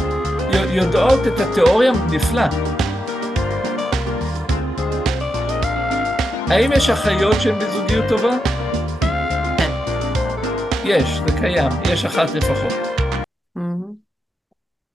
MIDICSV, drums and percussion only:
0, 0, Header, 1, 2, 480
1, 0, Start_track
1, 0, Tempo, 566038
1, 1888, Time_signature, 4, 2, 24, 8
1, 11230, End_track
2, 0, Start_track
2, 0, Title_t, "Drums"
2, 91, Note_on_c, 9, 42, 35
2, 176, Note_off_c, 9, 42, 0
2, 210, Note_on_c, 9, 42, 69
2, 295, Note_off_c, 9, 42, 0
2, 331, Note_on_c, 9, 42, 55
2, 416, Note_off_c, 9, 42, 0
2, 449, Note_on_c, 9, 36, 118
2, 452, Note_on_c, 9, 38, 115
2, 461, Note_on_c, 9, 39, 94
2, 534, Note_off_c, 9, 36, 0
2, 536, Note_off_c, 9, 38, 0
2, 546, Note_off_c, 9, 39, 0
2, 572, Note_on_c, 9, 42, 38
2, 657, Note_off_c, 9, 42, 0
2, 690, Note_on_c, 9, 42, 73
2, 774, Note_off_c, 9, 42, 0
2, 812, Note_on_c, 9, 42, 64
2, 896, Note_off_c, 9, 42, 0
2, 928, Note_on_c, 9, 42, 90
2, 930, Note_on_c, 9, 36, 108
2, 1012, Note_off_c, 9, 42, 0
2, 1014, Note_off_c, 9, 36, 0
2, 1051, Note_on_c, 9, 42, 37
2, 1135, Note_off_c, 9, 42, 0
2, 1170, Note_on_c, 9, 42, 83
2, 1255, Note_off_c, 9, 42, 0
2, 1291, Note_on_c, 9, 42, 52
2, 1376, Note_off_c, 9, 42, 0
2, 1407, Note_on_c, 9, 38, 115
2, 1409, Note_on_c, 9, 36, 124
2, 1416, Note_on_c, 9, 39, 95
2, 1492, Note_off_c, 9, 38, 0
2, 1494, Note_off_c, 9, 36, 0
2, 1501, Note_off_c, 9, 39, 0
2, 1646, Note_on_c, 9, 42, 78
2, 1730, Note_off_c, 9, 42, 0
2, 1769, Note_on_c, 9, 42, 52
2, 1854, Note_off_c, 9, 42, 0
2, 1888, Note_on_c, 9, 36, 124
2, 1888, Note_on_c, 9, 42, 89
2, 1973, Note_off_c, 9, 36, 0
2, 1973, Note_off_c, 9, 42, 0
2, 2009, Note_on_c, 9, 42, 38
2, 2094, Note_off_c, 9, 42, 0
2, 2130, Note_on_c, 9, 42, 72
2, 2215, Note_off_c, 9, 42, 0
2, 2250, Note_on_c, 9, 42, 57
2, 2335, Note_off_c, 9, 42, 0
2, 2369, Note_on_c, 9, 36, 126
2, 2371, Note_on_c, 9, 38, 114
2, 2380, Note_on_c, 9, 39, 90
2, 2454, Note_off_c, 9, 36, 0
2, 2456, Note_off_c, 9, 38, 0
2, 2465, Note_off_c, 9, 39, 0
2, 2608, Note_on_c, 9, 42, 76
2, 2692, Note_off_c, 9, 42, 0
2, 2734, Note_on_c, 9, 42, 65
2, 2819, Note_off_c, 9, 42, 0
2, 2848, Note_on_c, 9, 42, 92
2, 2850, Note_on_c, 9, 36, 107
2, 2933, Note_off_c, 9, 42, 0
2, 2935, Note_off_c, 9, 36, 0
2, 2973, Note_on_c, 9, 42, 36
2, 3058, Note_off_c, 9, 42, 0
2, 3092, Note_on_c, 9, 42, 76
2, 3177, Note_off_c, 9, 42, 0
2, 3210, Note_on_c, 9, 42, 53
2, 3295, Note_off_c, 9, 42, 0
2, 3329, Note_on_c, 9, 38, 113
2, 3330, Note_on_c, 9, 36, 109
2, 3338, Note_on_c, 9, 39, 92
2, 3413, Note_off_c, 9, 38, 0
2, 3414, Note_off_c, 9, 36, 0
2, 3423, Note_off_c, 9, 39, 0
2, 3449, Note_on_c, 9, 42, 37
2, 3534, Note_off_c, 9, 42, 0
2, 3570, Note_on_c, 9, 46, 77
2, 3655, Note_off_c, 9, 46, 0
2, 3693, Note_on_c, 9, 42, 49
2, 3778, Note_off_c, 9, 42, 0
2, 3809, Note_on_c, 9, 36, 123
2, 3811, Note_on_c, 9, 42, 88
2, 3894, Note_off_c, 9, 36, 0
2, 3896, Note_off_c, 9, 42, 0
2, 4051, Note_on_c, 9, 42, 74
2, 4136, Note_off_c, 9, 42, 0
2, 4170, Note_on_c, 9, 42, 54
2, 4255, Note_off_c, 9, 42, 0
2, 4290, Note_on_c, 9, 36, 122
2, 4292, Note_on_c, 9, 38, 115
2, 4301, Note_on_c, 9, 39, 94
2, 4375, Note_off_c, 9, 36, 0
2, 4377, Note_off_c, 9, 38, 0
2, 4386, Note_off_c, 9, 39, 0
2, 4412, Note_on_c, 9, 42, 36
2, 4496, Note_off_c, 9, 42, 0
2, 4530, Note_on_c, 9, 42, 73
2, 4615, Note_off_c, 9, 42, 0
2, 4654, Note_on_c, 9, 42, 66
2, 4739, Note_off_c, 9, 42, 0
2, 4770, Note_on_c, 9, 42, 93
2, 4771, Note_on_c, 9, 36, 110
2, 4854, Note_off_c, 9, 42, 0
2, 4856, Note_off_c, 9, 36, 0
2, 5012, Note_on_c, 9, 42, 79
2, 5097, Note_off_c, 9, 42, 0
2, 5131, Note_on_c, 9, 42, 54
2, 5216, Note_off_c, 9, 42, 0
2, 5248, Note_on_c, 9, 38, 117
2, 5249, Note_on_c, 9, 36, 122
2, 5257, Note_on_c, 9, 39, 90
2, 5333, Note_off_c, 9, 38, 0
2, 5334, Note_off_c, 9, 36, 0
2, 5342, Note_off_c, 9, 39, 0
2, 5487, Note_on_c, 9, 42, 76
2, 5572, Note_off_c, 9, 42, 0
2, 5610, Note_on_c, 9, 42, 48
2, 5695, Note_off_c, 9, 42, 0
2, 5728, Note_on_c, 9, 36, 120
2, 5729, Note_on_c, 9, 42, 88
2, 5813, Note_off_c, 9, 36, 0
2, 5813, Note_off_c, 9, 42, 0
2, 5852, Note_on_c, 9, 42, 36
2, 5937, Note_off_c, 9, 42, 0
2, 5971, Note_on_c, 9, 42, 74
2, 6055, Note_off_c, 9, 42, 0
2, 6092, Note_on_c, 9, 42, 54
2, 6177, Note_off_c, 9, 42, 0
2, 6208, Note_on_c, 9, 36, 124
2, 6210, Note_on_c, 9, 38, 117
2, 6220, Note_on_c, 9, 39, 93
2, 6293, Note_off_c, 9, 36, 0
2, 6295, Note_off_c, 9, 38, 0
2, 6305, Note_off_c, 9, 39, 0
2, 6448, Note_on_c, 9, 42, 77
2, 6532, Note_off_c, 9, 42, 0
2, 6573, Note_on_c, 9, 42, 63
2, 6658, Note_off_c, 9, 42, 0
2, 6687, Note_on_c, 9, 42, 92
2, 6689, Note_on_c, 9, 36, 104
2, 6772, Note_off_c, 9, 42, 0
2, 6774, Note_off_c, 9, 36, 0
2, 6931, Note_on_c, 9, 42, 78
2, 7016, Note_off_c, 9, 42, 0
2, 7051, Note_on_c, 9, 42, 51
2, 7136, Note_off_c, 9, 42, 0
2, 7169, Note_on_c, 9, 36, 112
2, 7170, Note_on_c, 9, 38, 116
2, 7179, Note_on_c, 9, 39, 93
2, 7254, Note_off_c, 9, 36, 0
2, 7254, Note_off_c, 9, 38, 0
2, 7264, Note_off_c, 9, 39, 0
2, 7409, Note_on_c, 9, 42, 74
2, 7494, Note_off_c, 9, 42, 0
2, 7532, Note_on_c, 9, 42, 50
2, 7617, Note_off_c, 9, 42, 0
2, 7648, Note_on_c, 9, 36, 117
2, 7649, Note_on_c, 9, 42, 87
2, 7732, Note_off_c, 9, 36, 0
2, 7734, Note_off_c, 9, 42, 0
2, 7890, Note_on_c, 9, 42, 73
2, 7975, Note_off_c, 9, 42, 0
2, 8009, Note_on_c, 9, 42, 54
2, 8094, Note_off_c, 9, 42, 0
2, 8128, Note_on_c, 9, 36, 122
2, 8130, Note_on_c, 9, 38, 117
2, 8139, Note_on_c, 9, 39, 92
2, 8213, Note_off_c, 9, 36, 0
2, 8214, Note_off_c, 9, 38, 0
2, 8224, Note_off_c, 9, 39, 0
2, 8368, Note_on_c, 9, 42, 67
2, 8453, Note_off_c, 9, 42, 0
2, 8491, Note_on_c, 9, 42, 62
2, 8575, Note_off_c, 9, 42, 0
2, 8606, Note_on_c, 9, 42, 87
2, 8609, Note_on_c, 9, 36, 113
2, 8691, Note_off_c, 9, 42, 0
2, 8693, Note_off_c, 9, 36, 0
2, 8731, Note_on_c, 9, 42, 37
2, 8816, Note_off_c, 9, 42, 0
2, 8850, Note_on_c, 9, 42, 80
2, 8935, Note_off_c, 9, 42, 0
2, 8969, Note_on_c, 9, 42, 54
2, 9054, Note_off_c, 9, 42, 0
2, 9087, Note_on_c, 9, 38, 115
2, 9088, Note_on_c, 9, 36, 114
2, 9096, Note_on_c, 9, 39, 89
2, 9172, Note_off_c, 9, 38, 0
2, 9173, Note_off_c, 9, 36, 0
2, 9181, Note_off_c, 9, 39, 0
2, 9325, Note_on_c, 9, 42, 77
2, 9410, Note_off_c, 9, 42, 0
2, 9447, Note_on_c, 9, 42, 49
2, 9531, Note_off_c, 9, 42, 0
2, 9566, Note_on_c, 9, 42, 88
2, 9567, Note_on_c, 9, 36, 122
2, 9650, Note_off_c, 9, 42, 0
2, 9652, Note_off_c, 9, 36, 0
2, 9807, Note_on_c, 9, 42, 74
2, 9892, Note_off_c, 9, 42, 0
2, 9927, Note_on_c, 9, 42, 53
2, 10012, Note_off_c, 9, 42, 0
2, 10048, Note_on_c, 9, 36, 127
2, 10050, Note_on_c, 9, 38, 113
2, 10059, Note_on_c, 9, 39, 94
2, 10133, Note_off_c, 9, 36, 0
2, 10135, Note_off_c, 9, 38, 0
2, 10144, Note_off_c, 9, 39, 0
2, 10169, Note_on_c, 9, 42, 37
2, 10254, Note_off_c, 9, 42, 0
2, 10288, Note_on_c, 9, 42, 69
2, 10373, Note_off_c, 9, 42, 0
2, 10410, Note_on_c, 9, 42, 68
2, 10494, Note_off_c, 9, 42, 0
2, 10524, Note_on_c, 9, 42, 90
2, 10529, Note_on_c, 9, 36, 105
2, 10608, Note_off_c, 9, 42, 0
2, 10613, Note_off_c, 9, 36, 0
2, 10649, Note_on_c, 9, 42, 38
2, 10734, Note_off_c, 9, 42, 0
2, 10769, Note_on_c, 9, 42, 85
2, 10854, Note_off_c, 9, 42, 0
2, 10891, Note_on_c, 9, 42, 50
2, 10976, Note_off_c, 9, 42, 0
2, 11010, Note_on_c, 9, 36, 115
2, 11011, Note_on_c, 9, 39, 61
2, 11095, Note_off_c, 9, 36, 0
2, 11096, Note_off_c, 9, 39, 0
2, 11131, Note_on_c, 9, 39, 65
2, 11216, Note_off_c, 9, 39, 0
2, 11230, End_track
0, 0, End_of_file